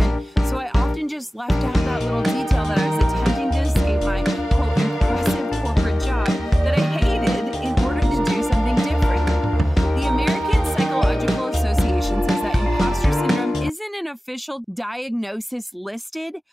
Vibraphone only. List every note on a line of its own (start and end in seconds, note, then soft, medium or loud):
1.77 2.28 D#5 medium
2.27 2.78 G5 loud
2.78 3.23 A#5 loud
3.27 3.52 F5 medium
3.52 3.77 D#5 medium
3.77 4.23 D5 medium
6.53 6.78 D5 medium
6.79 7.04 D#5 medium
7.03 7.54 F5 medium
7.54 7.79 G5 medium
7.78 8.03 F5 medium
8.03 8.29 A#5 medium
8.29 9.49 A5 medium
10.04 10.49 A#5 loud
10.49 10.54 A5 medium
10.54 10.77 G5 medium
10.78 10.96 G5 loud
10.96 11.03 D5 medium
11.02 11.54 D#5 medium
11.53 12.31 F5 medium
12.29 12.54 A5 medium
12.54 13.50 A#5 medium